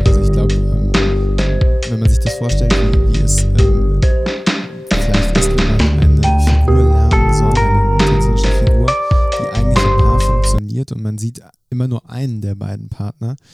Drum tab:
HH |x-x-x-x-x-xxx-xx|x-x-x-xxxxx-x---|x-x-x-x-x-xxx-xx|
SD |----o-o-----o---|---oo-ooooo--o--|----o-o-----o---|
BD |o------o-o---o--|o-o--------o----|o------o-o---o--|